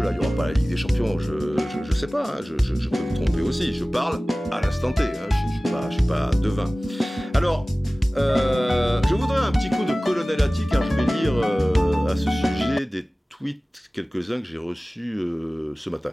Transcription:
Already playing: B1 G3 D4 E4 B4 F5
0.03 closed hi-hat, high conga
0.20 A#1 G#3 C4 D4 G#4 C5, snare, muted conga, high conga
0.28 A#4
0.39 closed hi-hat, high conga, low conga
0.55 A#1, kick, open hi-hat, low conga
0.73 closed hi-hat
0.88 A1 G3 C#4 F#4 B4, kick, closed hi-hat, muted conga
1.06 closed hi-hat, muted conga
1.23 closed hi-hat
1.40 muted fingered electric bass stroke, closed hi-hat, high conga
1.56 G4 C#5 F#5, snare, muted conga
1.73 closed hi-hat, high conga
1.91 kick, closed hi-hat, low conga
2.08 closed hi-hat
2.24 closed hi-hat, muted conga
2.42 closed hi-hat, muted conga
2.59 B1, kick, closed hi-hat
2.75 closed hi-hat, high conga
2.91 G3 C#4 F#4 G4 B4 C#5 F#5, snare, muted conga, high conga
3.10 F#1, closed hi-hat, muted conga, high conga, low conga
3.25 E1 F3 D4 E4 F4, kick, open hi-hat, low conga
3.34 G#4
3.44 snare, closed hi-hat
3.61 closed hi-hat
3.78 closed hi-hat, muted conga
3.94 closed hi-hat
4.12 muted fingered electric bass stroke, closed hi-hat, high conga
4.28 G#4 B4 D5 F5, snare, muted conga
4.45 muted fingered electric bass stroke, closed hi-hat, muted conga, high conga
4.57 C#5
4.63 F1 D5, kick, closed hi-hat, low conga
4.80 closed hi-hat
4.96 E5, kick, closed hi-hat, muted conga
5.14 snare, closed hi-hat
5.31 G#1 G#5, kick, closed hi-hat
5.47 closed hi-hat, high conga
5.64 F3 D4 E4 G#4 D5 F5, snare, muted conga, high conga
5.82 closed hi-hat, high conga, low conga
5.98 A#1, kick, open hi-hat, low conga
6.16 closed hi-hat
6.32 A1 G3 C#4 F#4 B4, kick, closed hi-hat, muted conga
6.49 closed hi-hat, muted conga
6.66 closed hi-hat
6.83 muted fingered electric bass stroke, closed hi-hat, high conga
7.00 G4 C#5 F#5, snare, muted conga
7.16 muted fingered electric bass stroke, closed hi-hat, high conga
7.34 G1, kick, closed hi-hat, low conga
7.51 closed hi-hat
7.67 F#1, closed hi-hat, muted conga
7.84 snare, closed hi-hat, muted conga
8.02 muted fingered electric bass stroke, kick, closed hi-hat
8.18 A1, closed hi-hat, high conga
8.29 D#5
8.35 G1 G3 C#4 F#4 G4 B4 C#5 E5 F#5, snare, high conga
8.53 closed hi-hat, muted conga, high conga, low conga
8.69 E1 F#5, closed hi-hat, low conga
8.87 A1, closed hi-hat
9.03 D2 F#3 A3 C#4 D4 A4 A5, kick, closed hi-hat
9.20 A5, closed hi-hat, muted conga
9.37 closed hi-hat
9.54 F#5, kick, closed hi-hat, high conga
9.71 D4 F#4 C#5 F#5, snare, muted conga
9.88 E5, closed hi-hat, high conga
10.06 D5, closed hi-hat
10.22 closed hi-hat
10.39 E2, kick, closed hi-hat, muted conga
10.56 snare, closed hi-hat, muted conga
10.71 F#3 A3 C#4 D4 A4 E5, kick, closed hi-hat
10.81 D5
10.90 D2 C#5, closed hi-hat, high conga
10.99 D5
11.06 D4 F#4 C#5 E5, snare, high conga
11.24 A1, closed hi-hat, muted conga, low conga
11.40 F#5, closed hi-hat, low conga
11.58 D#2, snare, closed hi-hat
11.74 D2 F#3 A3 C#4 D4 A4 A5, kick, closed hi-hat, muted conga
11.92 A5, closed hi-hat
12.09 closed hi-hat
12.26 F#5, closed hi-hat, high conga
12.42 D4 F#4 C#5 F#5, snare
12.59 E5, closed hi-hat, muted conga, high conga

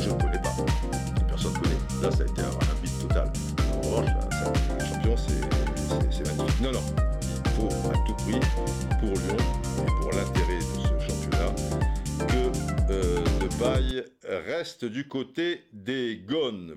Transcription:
Already playing: C2 F3 C4 A#4 C5 D#5 G5 D#6
0.04 A#5
0.10 D#3 A#3 C4 D4 F4, closed hi-hat, low conga, shaker
0.20 G5, kick, shaker
0.27 F5
0.34 G5, closed hi-hat, high conga, shaker
0.44 C2 A5, open hi-hat, shaker
0.58 D#3 A#3 C4 D4 G4, closed hi-hat, shaker
0.68 A#5, kick, snare, high conga, shaker
0.82 D#3 A#3 C4 D4 F4, closed hi-hat, shaker
0.93 C2 G5, open hi-hat, shaker
1.07 closed hi-hat, high conga, shaker
1.17 G4, kick, shaker
1.31 low conga, shaker
1.41 C2, open hi-hat, high conga, shaker
1.55 closed hi-hat, high woodblock, shaker
1.65 C2 D#3 A#3 C4 D4 F4, kick, snare, shaker
1.79 closed hi-hat, shaker
1.89 C2, open hi-hat, high conga, shaker
2.03 D#3 A#3 C4 D4 G4, closed hi-hat, low conga, shaker
2.14 kick, shaker
2.28 closed hi-hat, high conga, shaker
2.37 C2 D#3 A#3 C4 D4 F4, open hi-hat, shaker
2.52 closed hi-hat, shaker
2.62 kick, snare, high conga, shaker
2.76 closed hi-hat, shaker
2.86 C2, open hi-hat, shaker
3.00 closed hi-hat, high conga, shaker
3.10 F3 C4 D4 G4 E5, kick, shaker
3.24 D5, low conga, shaker
3.34 D2 C5, open hi-hat, high conga, shaker
3.41 G5
3.49 closed hi-hat, shaker
3.58 D2 F3 C4 D4 E4 G4 E5, kick, snare, shaker
3.73 closed hi-hat, shaker
3.83 D2, open hi-hat, high conga, shaker
3.97 F3 C4 D4 E4 G4, closed hi-hat, low conga, shaker
4.07 G5, kick, shaker
4.21 closed hi-hat, high conga, shaker
4.31 D2 F5, open hi-hat, shaker
4.45 F3 C4 D4 E4 A4, closed hi-hat, shaker
4.55 kick, snare, high conga, shaker
4.69 F3 C4 D4 E4 G4, closed hi-hat, shaker
4.80 D2 G5, open hi-hat, shaker
4.94 G5, closed hi-hat, high conga, shaker
5.04 kick, shaker
5.18 closed hi-hat, low conga, shaker
5.28 D2, kick, open hi-hat, high conga, shaker
5.42 closed hi-hat, high woodblock, shaker
5.52 D2 F3 C4 D4 E4 G4, kick, snare, shaker
5.67 closed hi-hat, high woodblock, shaker
5.76 D2, open hi-hat, high conga, shaker
5.90 F3 C4 D4 E4 A4, closed hi-hat, low conga, shaker
6.01 kick, shaker
6.15 closed hi-hat, high conga, shaker
6.25 D2, open hi-hat, shaker
6.39 F3 C4 D4 E4 G4, closed hi-hat, shaker
6.49 kick, snare, high conga, shaker
6.63 closed hi-hat, shaker
6.73 D2, open hi-hat, shaker
6.87 closed hi-hat, high conga, shaker
6.97 D#3 C4 F4 A#4 D#5, kick, shaker
7.11 low conga, shaker
7.21 C2, open hi-hat, high conga, shaker
7.25 A#4 D5
7.36 closed hi-hat, shaker
7.45 C2 D#3 A#3 C4 D4 F4 G5, kick, snare, shaker
7.50 F5
7.60 closed hi-hat, shaker
7.70 C2, open hi-hat, high conga, shaker
7.84 D#3 A#3 C4 D4 F4, closed hi-hat, low conga, shaker
7.94 A#5, kick, shaker
8.09 closed hi-hat, high conga, shaker
8.19 C2, open hi-hat, shaker
8.32 D#3 A#3 C4 D4 G4, closed hi-hat, shaker
8.42 A5, kick, snare, high conga, shaker
8.56 D#3 A#3 C4 D4 F4, closed hi-hat, shaker
8.67 C2, open hi-hat, shaker
8.81 closed hi-hat, high conga, shaker
8.91 G4 G5, kick, shaker
9.06 low conga, shaker
9.15 C2, open hi-hat, high conga, shaker
9.29 closed hi-hat, high woodblock, shaker
9.39 C2 D#3 A#3 C4 D4 F4 A#5, kick, snare, shaker
9.54 closed hi-hat, shaker
9.64 C2, open hi-hat, high conga, shaker
9.77 D#3 A#3 C4 D4 G4, closed hi-hat, low conga, shaker
9.88 C6, kick, shaker
10.01 closed hi-hat, high conga, shaker
10.11 C2 D#3 A#3 C4 D4 F4, open hi-hat, shaker
10.26 closed hi-hat, shaker
10.36 A#5, kick, snare, high conga, shaker
10.50 closed hi-hat, shaker
10.60 C2, open hi-hat, shaker
10.74 closed hi-hat, high conga, shaker
10.85 F3 C4 D4 D5, kick, shaker
10.99 C5, low conga, shaker
11.09 D2, open hi-hat, high conga, shaker
11.23 closed hi-hat, shaker
11.32 D2 E3 F3 C4 D4 G4 F5, kick, snare, shaker
11.44 G5, closed hi-hat
11.48 shaker
11.57 D2, open hi-hat, high conga, shaker
11.71 F3 C4 D4 E4 G4, closed hi-hat, low conga, shaker
11.81 A5, kick, shaker
11.96 closed hi-hat, high conga, shaker
12.06 D2, open hi-hat, shaker
12.19 F3 C4 D4 E4 A4 G5, closed hi-hat, shaker
12.30 F5, kick, snare, high conga, shaker
12.43 F3 C4 D4 E4 G4, closed hi-hat, shaker
12.54 D2, open hi-hat, shaker
12.60 F5
12.68 E5, closed hi-hat, high conga, shaker
12.78 A4, kick, shaker
12.92 closed hi-hat, low conga, shaker
13.02 D2, kick, open hi-hat, high conga, shaker
13.17 closed hi-hat, high woodblock, shaker
13.26 D2 F3 C4 D4 E4 G4, kick, snare, shaker
13.41 closed hi-hat, high woodblock, shaker
13.51 D2, open hi-hat, high conga, shaker
13.64 F3 C4 D4 E4 A4, closed hi-hat, low conga, shaker
13.75 kick, shaker

